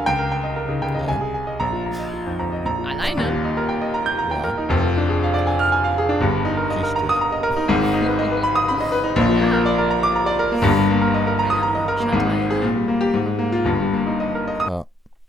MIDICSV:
0, 0, Header, 1, 2, 480
1, 0, Start_track
1, 0, Key_signature, -3, "major"
1, 0, Tempo, 517241
1, 51, Time_signature, 3, 2, 24, 8
1, 3892, Tempo, 498753
1, 8692, Tempo, 492611
1, 12052, Tempo, 523560
1, 13936, End_track
2, 0, Start_track
2, 0, Title_t, "Grand piano"
2, 0, Program_c, 0, 0
2, 0, Control_c, 0, 64, 127
2, 58, Note_on_c, 0, 79, 123
2, 63, Note_on_c, 0, 37, 89
2, 66, Control_c, 0, 64, 0
2, 172, Note_on_c, 0, 70, 70
2, 206, Control_c, 0, 64, 127
2, 242, Note_off_c, 0, 79, 0
2, 294, Note_on_c, 0, 79, 82
2, 358, Note_off_c, 0, 70, 0
2, 404, Note_on_c, 0, 75, 68
2, 479, Note_off_c, 0, 79, 0
2, 519, Note_on_c, 0, 70, 67
2, 593, Note_off_c, 0, 75, 0
2, 635, Note_on_c, 0, 49, 65
2, 635, Note_on_c, 0, 63, 62
2, 710, Note_off_c, 0, 70, 0
2, 744, Note_off_c, 0, 49, 0
2, 758, Note_on_c, 0, 49, 67
2, 760, Note_on_c, 0, 79, 81
2, 827, Note_off_c, 0, 63, 0
2, 878, Note_on_c, 0, 75, 71
2, 948, Note_off_c, 0, 49, 0
2, 950, Note_off_c, 0, 79, 0
2, 974, Note_off_c, 0, 37, 0
2, 997, Note_off_c, 0, 75, 0
2, 1001, Note_on_c, 0, 36, 72
2, 1005, Note_on_c, 0, 80, 95
2, 1012, Control_c, 0, 64, 0
2, 1123, Note_on_c, 0, 68, 63
2, 1150, Control_c, 0, 64, 127
2, 1193, Note_off_c, 0, 80, 0
2, 1246, Note_on_c, 0, 80, 65
2, 1314, Note_off_c, 0, 68, 0
2, 1364, Note_on_c, 0, 75, 69
2, 1437, Note_off_c, 0, 80, 0
2, 1470, Note_off_c, 0, 36, 0
2, 1481, Note_on_c, 0, 82, 95
2, 1484, Note_on_c, 0, 34, 77
2, 1485, Note_off_c, 0, 75, 0
2, 1500, Control_c, 0, 64, 0
2, 1601, Note_on_c, 0, 65, 62
2, 1641, Control_c, 0, 64, 127
2, 1680, Note_off_c, 0, 82, 0
2, 1727, Note_on_c, 0, 82, 62
2, 1801, Note_off_c, 0, 65, 0
2, 1847, Note_on_c, 0, 75, 58
2, 1926, Note_off_c, 0, 82, 0
2, 1978, Note_on_c, 0, 65, 58
2, 2047, Note_off_c, 0, 75, 0
2, 2099, Note_on_c, 0, 41, 54
2, 2101, Note_on_c, 0, 63, 48
2, 2174, Note_off_c, 0, 65, 0
2, 2206, Note_off_c, 0, 41, 0
2, 2220, Note_on_c, 0, 41, 64
2, 2221, Note_on_c, 0, 82, 70
2, 2297, Note_off_c, 0, 63, 0
2, 2340, Note_on_c, 0, 75, 66
2, 2417, Note_off_c, 0, 41, 0
2, 2418, Note_off_c, 0, 82, 0
2, 2438, Note_off_c, 0, 34, 0
2, 2462, Note_on_c, 0, 34, 67
2, 2465, Note_off_c, 0, 75, 0
2, 2468, Note_on_c, 0, 82, 87
2, 2484, Control_c, 0, 64, 0
2, 2584, Note_on_c, 0, 65, 53
2, 2633, Control_c, 0, 64, 127
2, 2663, Note_off_c, 0, 82, 0
2, 2702, Note_on_c, 0, 82, 65
2, 2782, Note_off_c, 0, 65, 0
2, 2819, Note_on_c, 0, 74, 62
2, 2900, Note_off_c, 0, 82, 0
2, 2935, Note_off_c, 0, 34, 0
2, 2939, Note_on_c, 0, 27, 92
2, 2945, Note_off_c, 0, 74, 0
2, 2945, Note_on_c, 0, 39, 100
2, 2971, Control_c, 0, 64, 0
2, 3069, Note_on_c, 0, 46, 80
2, 3141, Control_c, 0, 64, 127
2, 3193, Note_on_c, 0, 63, 79
2, 3258, Note_off_c, 0, 46, 0
2, 3314, Note_on_c, 0, 70, 80
2, 3379, Note_off_c, 0, 63, 0
2, 3423, Note_on_c, 0, 79, 75
2, 3498, Note_off_c, 0, 70, 0
2, 3540, Note_on_c, 0, 75, 78
2, 3611, Note_off_c, 0, 79, 0
2, 3657, Note_on_c, 0, 82, 91
2, 3729, Note_off_c, 0, 75, 0
2, 3767, Note_on_c, 0, 91, 108
2, 3845, Note_off_c, 0, 82, 0
2, 3885, Note_on_c, 0, 82, 82
2, 3961, Note_off_c, 0, 91, 0
2, 4006, Note_on_c, 0, 79, 77
2, 4083, Note_off_c, 0, 82, 0
2, 4127, Note_on_c, 0, 70, 92
2, 4204, Note_off_c, 0, 79, 0
2, 4258, Note_on_c, 0, 63, 75
2, 4325, Note_off_c, 0, 70, 0
2, 4333, Note_off_c, 0, 27, 0
2, 4336, Note_off_c, 0, 39, 0
2, 4369, Note_on_c, 0, 29, 104
2, 4379, Note_off_c, 0, 63, 0
2, 4381, Note_on_c, 0, 41, 111
2, 4399, Control_c, 0, 64, 0
2, 4508, Note_on_c, 0, 53, 81
2, 4561, Control_c, 0, 64, 127
2, 4644, Note_on_c, 0, 62, 81
2, 4699, Note_off_c, 0, 53, 0
2, 4755, Note_on_c, 0, 68, 80
2, 4828, Note_off_c, 0, 62, 0
2, 4892, Note_on_c, 0, 77, 88
2, 4943, Note_off_c, 0, 68, 0
2, 4993, Note_on_c, 0, 74, 83
2, 5072, Note_off_c, 0, 77, 0
2, 5119, Note_on_c, 0, 80, 88
2, 5182, Note_off_c, 0, 74, 0
2, 5237, Note_on_c, 0, 89, 122
2, 5305, Note_off_c, 0, 80, 0
2, 5361, Note_on_c, 0, 80, 97
2, 5424, Note_off_c, 0, 89, 0
2, 5478, Note_on_c, 0, 77, 89
2, 5546, Note_off_c, 0, 80, 0
2, 5612, Note_on_c, 0, 68, 92
2, 5664, Note_off_c, 0, 77, 0
2, 5717, Note_on_c, 0, 62, 89
2, 5782, Note_off_c, 0, 29, 0
2, 5787, Note_off_c, 0, 41, 0
2, 5790, Note_off_c, 0, 68, 0
2, 5829, Note_on_c, 0, 31, 99
2, 5830, Note_off_c, 0, 62, 0
2, 5842, Control_c, 0, 64, 0
2, 5843, Note_on_c, 0, 43, 99
2, 5961, Note_on_c, 0, 55, 73
2, 6009, Control_c, 0, 64, 127
2, 6063, Note_on_c, 0, 63, 94
2, 6140, Note_off_c, 0, 55, 0
2, 6182, Note_on_c, 0, 70, 80
2, 6251, Note_off_c, 0, 63, 0
2, 6308, Note_on_c, 0, 75, 86
2, 6372, Note_off_c, 0, 70, 0
2, 6430, Note_on_c, 0, 70, 84
2, 6495, Note_off_c, 0, 75, 0
2, 6551, Note_on_c, 0, 82, 101
2, 6616, Note_off_c, 0, 70, 0
2, 6681, Note_on_c, 0, 87, 122
2, 6737, Note_off_c, 0, 82, 0
2, 6797, Note_on_c, 0, 82, 94
2, 6861, Note_off_c, 0, 87, 0
2, 6904, Note_on_c, 0, 75, 86
2, 6978, Note_off_c, 0, 82, 0
2, 7008, Note_on_c, 0, 70, 102
2, 7091, Note_off_c, 0, 75, 0
2, 7135, Note_on_c, 0, 63, 92
2, 7202, Note_off_c, 0, 70, 0
2, 7218, Note_off_c, 0, 31, 0
2, 7224, Note_off_c, 0, 43, 0
2, 7250, Note_on_c, 0, 32, 120
2, 7254, Note_off_c, 0, 63, 0
2, 7258, Note_on_c, 0, 44, 127
2, 7270, Control_c, 0, 64, 0
2, 7376, Note_on_c, 0, 51, 89
2, 7406, Control_c, 0, 64, 127
2, 7493, Note_on_c, 0, 63, 94
2, 7567, Note_off_c, 0, 51, 0
2, 7614, Note_on_c, 0, 71, 79
2, 7686, Note_off_c, 0, 63, 0
2, 7735, Note_on_c, 0, 75, 91
2, 7806, Note_off_c, 0, 71, 0
2, 7853, Note_on_c, 0, 71, 86
2, 7927, Note_off_c, 0, 75, 0
2, 7972, Note_on_c, 0, 83, 111
2, 8045, Note_off_c, 0, 71, 0
2, 8089, Note_on_c, 0, 87, 124
2, 8165, Note_off_c, 0, 83, 0
2, 8213, Note_on_c, 0, 83, 104
2, 8284, Note_off_c, 0, 87, 0
2, 8330, Note_on_c, 0, 75, 90
2, 8407, Note_off_c, 0, 83, 0
2, 8439, Note_on_c, 0, 71, 110
2, 8525, Note_off_c, 0, 75, 0
2, 8554, Note_on_c, 0, 63, 93
2, 8639, Note_off_c, 0, 71, 0
2, 8654, Note_off_c, 0, 32, 0
2, 8658, Note_off_c, 0, 44, 0
2, 8670, Note_on_c, 0, 34, 123
2, 8675, Note_on_c, 0, 46, 120
2, 8684, Note_off_c, 0, 63, 0
2, 8714, Control_c, 0, 64, 0
2, 8796, Note_on_c, 0, 53, 82
2, 8880, Control_c, 0, 64, 127
2, 8912, Note_on_c, 0, 58, 94
2, 8997, Note_off_c, 0, 53, 0
2, 9033, Note_on_c, 0, 70, 94
2, 9115, Note_off_c, 0, 58, 0
2, 9155, Note_on_c, 0, 74, 92
2, 9235, Note_off_c, 0, 70, 0
2, 9278, Note_on_c, 0, 70, 89
2, 9357, Note_off_c, 0, 74, 0
2, 9397, Note_on_c, 0, 82, 101
2, 9479, Note_off_c, 0, 70, 0
2, 9521, Note_on_c, 0, 86, 127
2, 9598, Note_off_c, 0, 82, 0
2, 9642, Note_on_c, 0, 82, 91
2, 9719, Note_off_c, 0, 86, 0
2, 9746, Note_on_c, 0, 74, 99
2, 9838, Note_off_c, 0, 82, 0
2, 9871, Note_on_c, 0, 70, 99
2, 9948, Note_off_c, 0, 74, 0
2, 9994, Note_on_c, 0, 58, 95
2, 10069, Note_off_c, 0, 70, 0
2, 10075, Note_off_c, 0, 34, 0
2, 10077, Note_off_c, 0, 46, 0
2, 10094, Note_on_c, 0, 31, 111
2, 10109, Note_on_c, 0, 43, 121
2, 10119, Note_off_c, 0, 58, 0
2, 10140, Control_c, 0, 64, 0
2, 10237, Note_on_c, 0, 55, 83
2, 10320, Control_c, 0, 64, 127
2, 10369, Note_on_c, 0, 58, 92
2, 10432, Note_off_c, 0, 55, 0
2, 10479, Note_on_c, 0, 70, 86
2, 10559, Note_off_c, 0, 58, 0
2, 10603, Note_on_c, 0, 75, 88
2, 10675, Note_off_c, 0, 70, 0
2, 10728, Note_on_c, 0, 70, 92
2, 10797, Note_off_c, 0, 75, 0
2, 10844, Note_on_c, 0, 82, 102
2, 10919, Note_off_c, 0, 70, 0
2, 10952, Note_on_c, 0, 87, 113
2, 11037, Note_off_c, 0, 82, 0
2, 11075, Note_on_c, 0, 82, 92
2, 11152, Note_off_c, 0, 87, 0
2, 11194, Note_on_c, 0, 75, 82
2, 11274, Note_off_c, 0, 82, 0
2, 11322, Note_on_c, 0, 70, 98
2, 11395, Note_off_c, 0, 75, 0
2, 11440, Note_on_c, 0, 58, 91
2, 11516, Note_off_c, 0, 31, 0
2, 11519, Note_off_c, 0, 70, 0
2, 11524, Note_off_c, 0, 43, 0
2, 11555, Note_on_c, 0, 32, 104
2, 11565, Note_on_c, 0, 44, 112
2, 11566, Note_off_c, 0, 58, 0
2, 11588, Control_c, 0, 64, 0
2, 11685, Note_on_c, 0, 56, 86
2, 11741, Control_c, 0, 64, 127
2, 11816, Note_on_c, 0, 60, 83
2, 11882, Note_off_c, 0, 56, 0
2, 11931, Note_on_c, 0, 68, 100
2, 12008, Note_off_c, 0, 60, 0
2, 12032, Note_off_c, 0, 32, 0
2, 12037, Note_off_c, 0, 44, 0
2, 12039, Note_on_c, 0, 46, 98
2, 12053, Note_off_c, 0, 68, 0
2, 12070, Control_c, 0, 64, 0
2, 12167, Note_on_c, 0, 55, 70
2, 12243, Control_c, 0, 64, 127
2, 12282, Note_on_c, 0, 58, 80
2, 12354, Note_off_c, 0, 55, 0
2, 12397, Note_on_c, 0, 67, 103
2, 12472, Note_off_c, 0, 58, 0
2, 12499, Note_off_c, 0, 46, 0
2, 12516, Note_on_c, 0, 44, 98
2, 12518, Note_off_c, 0, 67, 0
2, 12536, Control_c, 0, 64, 0
2, 12627, Note_on_c, 0, 56, 70
2, 12724, Control_c, 0, 64, 127
2, 12745, Note_on_c, 0, 58, 82
2, 12827, Note_off_c, 0, 56, 0
2, 12871, Note_on_c, 0, 65, 98
2, 12947, Note_off_c, 0, 58, 0
2, 12986, Note_on_c, 0, 31, 88
2, 12987, Note_off_c, 0, 44, 0
2, 12996, Note_on_c, 0, 43, 94
2, 12999, Note_off_c, 0, 65, 0
2, 13022, Control_c, 0, 64, 0
2, 13126, Note_on_c, 0, 55, 72
2, 13184, Control_c, 0, 64, 127
2, 13248, Note_on_c, 0, 58, 77
2, 13321, Note_off_c, 0, 55, 0
2, 13367, Note_on_c, 0, 63, 70
2, 13442, Note_off_c, 0, 58, 0
2, 13492, Note_on_c, 0, 75, 74
2, 13562, Note_off_c, 0, 63, 0
2, 13629, Note_on_c, 0, 70, 70
2, 13685, Note_off_c, 0, 75, 0
2, 13744, Note_on_c, 0, 75, 85
2, 13814, Note_off_c, 0, 70, 0
2, 13858, Note_on_c, 0, 87, 111
2, 13933, Note_off_c, 0, 75, 0
2, 13936, Note_off_c, 0, 31, 0
2, 13936, Note_off_c, 0, 43, 0
2, 13936, Note_off_c, 0, 87, 0
2, 13936, End_track
0, 0, End_of_file